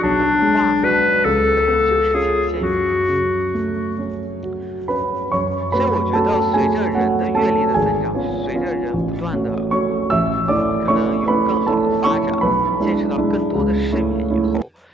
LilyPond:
<<
  \new Staff \with { instrumentName = "Clarinet" } { \time 6/8 \key fis \minor \tempo 4. = 50 d'4 b'8 a'4 gis'8 | fis'4. r4. | r2. | r2. |
r2. | r2. | }
  \new Staff \with { instrumentName = "Grand piano" } { \time 6/8 \key fis \minor << { r2. | r2 r8 <b' b''>8 | <cis'' cis'''>8 <b' b''>8 <a' a''>8 <gis' gis''>8 <fis' fis''>8 <a' a''>8 | <gis' gis''>2 r8 <cis'' cis'''>8 |
<e'' e'''>8 <d'' d'''>8 <cis'' cis'''>8 <b' b''>8 <a' a''>8 <cis'' cis'''>8 | <b' b''>2 r4 | } \\ { b,,8 gis8 <d' fis'>8 cis,8 b8 <cis' eis'>8 | fis,8 cis8 a8 cis'8 fis'8 cis'8 | fis,8 <a cis' fis'>8 <a cis' fis'>8 <a cis' fis'>8 <a cis'>8 <a cis' fis'>8 | gis,,8 <b cis' eis'>8 <b cis' eis'>8 a,,8 <a cis' fis'>8 <a cis' fis'>8 |
a,,8 <a cis' e'>8 <a cis' e'>8 <a cis' e'>8 <a cis' e'>8 <a cis' e'>8 | b,,8 <gis d' e'>8 <gis d' e'>8 cis,8 <a cis' e'>8 <a cis' e'>8 | } >> }
>>